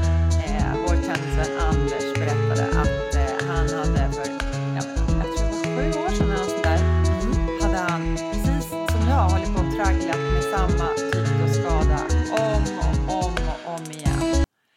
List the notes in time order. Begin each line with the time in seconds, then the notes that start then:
Already playing: E2
0.03 E3, shaker
0.30 E4, shaker
0.46 E1 G#3, shaker
0.59 A1 C#3 E4, kick, shaker
0.74 A4
0.87 C#2 C#4, shaker
1.03 C#4, shaker
1.15 C#3 G#4, finger snap, shaker
1.31 A1
1.43 C#4, shaker
1.59 A1 E3, shaker
1.71 C#3 G#4, kick, shaker
1.87 A4, shaker
1.99 C#4, shaker
2.15 A2 C#4, finger snap, shaker
2.27 C#3 A4, shaker
2.56 C#4, shaker
2.71 A1 E3, shaker
2.84 A1 C#3 C#5, kick, shaker
3.00 A4
3.12 C#2 C#4 A4, shaker
3.28 C#4, shaker
3.39 C#3, finger snap, shaker
3.56 A1, shaker
3.68 C#4, shaker
3.84 A1 E3, shaker
3.96 C#3, kick, shaker
4.12 A4, shaker
4.25 C#4, shaker
4.40 E1 C#4, finger snap, shaker
4.53 C#3, shaker
4.80 C#4, shaker
4.95 A1 E3, shaker
5.08 E1 E3 E4, kick, shaker
5.24 B4
5.36 G#1 E4, shaker
5.52 E4, shaker
5.55 shaker
5.58 shaker
5.62 E3, finger snap, shaker
5.65 G#4, shaker
5.69 shaker
5.77 E1, shaker
5.92 E4, shaker
6.07 E1 G#3, shaker
6.15 shaker
6.20 E3 G#4, kick
6.35 B4, shaker
6.43 shaker
6.47 E4, shaker
6.57 shaker
6.64 E2 E4, finger snap, shaker
6.76 E3 F#4, shaker
7.04 E4, shaker
7.20 E1 G#3, shaker
7.32 E1 E3 E4, kick, shaker
7.48 B4
7.60 G#1 E4, shaker
7.76 E4, shaker
7.88 E3, finger snap, shaker
8.04 E1
8.16 E4, shaker
8.32 E1 G#3, shaker
8.44 E3, kick, shaker
8.60 B4, shaker
8.72 E4
8.88 E2 E4, finger snap, shaker
9.01 E3, shaker
9.29 E4, shaker
9.44 E1 G#3, shaker
9.56 A1 C#3 E4, kick, shaker
9.72 A4
9.84 C#2 C#4, shaker
10.00 C#4, shaker
10.12 C#3 A4, finger snap, shaker
10.29 A1
10.41 C#4, shaker
10.56 A1 E3, shaker
10.67 C#3 A4, kick, shaker
10.78 shaker
10.85 A4
10.97 C#4, shaker
11.12 A2 C#4, finger snap, shaker
11.24 C#3 G#4, shaker
11.53 C#4, shaker
11.69 A1 E3, shaker
11.78 B1 C#3 F#4, kick, shaker
11.97 D#4, shaker
12.08 D#2 B3 D#4, shaker
12.25 B3, shaker
12.37 C#3, finger snap, shaker
12.53 B1, shaker
12.66 B3, shaker
12.81 B1 D#3, shaker
12.93 C#3, kick, shaker
13.08 D#4, shaker
13.21 F#4, kick, shaker
13.37 F#1 B3, finger snap, shaker
13.78 closed hi-hat
13.85 closed hi-hat
13.93 closed hi-hat
13.99 closed hi-hat
14.05 A1 C#3 E4, kick, closed hi-hat, crash, shaker
14.13 closed hi-hat
14.21 E4, closed hi-hat
14.33 C#2 C#4, shaker